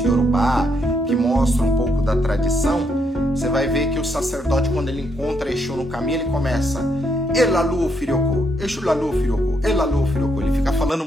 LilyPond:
<<
  \new Staff \with { instrumentName = "Felt piano" } { \time 7/8 \key fis \minor \tempo 4 = 116 b4 d'8 e'8 b4 e'8~ | e'8 fis'8 e'8 d'8 cis'8 cis'8 e'8 | e'4 fis'8 e'8 fis'4 a'8 | fis'8 fis'8 e'4 cis'8 cis'8 e'8 |
e'4 fis'8 e'8 fis'4 a'8 | fis'8 fis'8 e'4 cis'8 cis'8 e'8 | }
  \new Staff \with { instrumentName = "Upright bass" } { \clef bass \time 7/8 \key fis \minor fis,,4. e,4 fis,,4 | fis,,4. e,4 fis,,4 | fis,,4. cis,4 fis,,4 | fis,,4. cis,4 fis,,4 |
fis,,4. cis,4 fis,,4 | fis,,4. cis,4 fis,,4 | }
>>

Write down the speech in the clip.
Yorubá, que mostram um pouco da tradição, você vai ver que o sacerdote, quando ele encontra Exu no caminho, ele começa. Elalu Firioko, Exu Lalu Firioko, Elalu Firioko. Ele fica falando